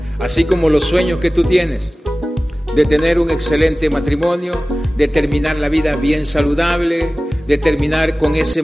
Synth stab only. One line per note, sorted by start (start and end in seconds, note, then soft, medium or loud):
0.19 0.26 G#4 medium
0.19 0.27 B4 loud
0.36 0.48 B3 medium
0.36 0.48 D#4 medium
0.36 0.48 G#4 medium
0.36 0.49 B4 medium
0.81 0.88 G#4 medium
0.81 0.89 B4 loud
0.98 1.10 B3 medium
0.98 1.10 D#4 medium
0.98 1.10 G#4 medium
0.98 1.11 B4 medium
1.43 1.57 B3 medium
1.43 1.57 D#4 medium
1.43 1.57 G#4 medium
1.43 1.57 B4 loud
2.05 2.12 G#4 medium
2.05 2.13 B4 loud
2.22 2.34 B3 medium
2.22 2.34 D#4 medium
2.22 2.34 G#4 medium
2.22 2.34 B4 loud
2.67 2.74 F#4 medium
2.67 2.75 A#4 loud
2.84 2.96 A#3 medium
2.84 2.96 C#4 medium
2.84 2.96 F#4 medium
2.84 2.96 A#4 medium
3.29 3.36 F#4 medium
3.29 3.37 A#4 loud
3.45 3.57 A#3 medium
3.45 3.58 C#4 medium
3.45 3.58 F#4 medium
3.45 3.58 A#4 medium
3.91 4.04 A#3 loud
3.91 4.05 C#4 medium
3.91 4.05 F#4 medium
3.91 4.05 A#4 loud
4.53 4.60 F#4 medium
4.53 4.60 A#4 loud
4.69 4.81 A#3 medium
4.69 4.81 C#4 medium
4.69 4.82 F#4 medium
4.69 4.82 A#4 loud
5.15 5.21 F#4 medium
5.15 5.22 A#4 medium
5.31 5.43 A#3 medium
5.31 5.43 C#4 medium
5.31 5.43 F#4 medium
5.31 5.44 A#4 medium
5.76 5.83 F#4 medium
5.76 5.84 A#4 loud
5.93 6.05 A#3 medium
5.93 6.05 C#4 medium
5.93 6.05 F#4 medium
5.93 6.06 A#4 medium
6.38 6.52 A#3 medium
6.38 6.52 C#4 medium
6.38 6.52 F#4 medium
6.38 6.52 A#4 loud
7.00 7.07 F#4 medium
7.00 7.08 A#4 loud
7.16 7.28 A#3 medium
7.16 7.29 C#4 medium
7.16 7.29 F#4 medium
7.16 7.29 A#4 medium
7.62 7.69 G#4 medium
7.62 7.70 B4 loud
7.78 7.90 B3 medium
7.78 7.91 D#4 medium
7.78 7.91 G#4 medium
7.78 7.91 A#4 medium
8.24 8.31 G#4 medium
8.24 8.32 B4 loud
8.40 8.52 B3 medium
8.40 8.52 D#4 medium
8.40 8.53 G#4 medium
8.40 8.53 B4 loud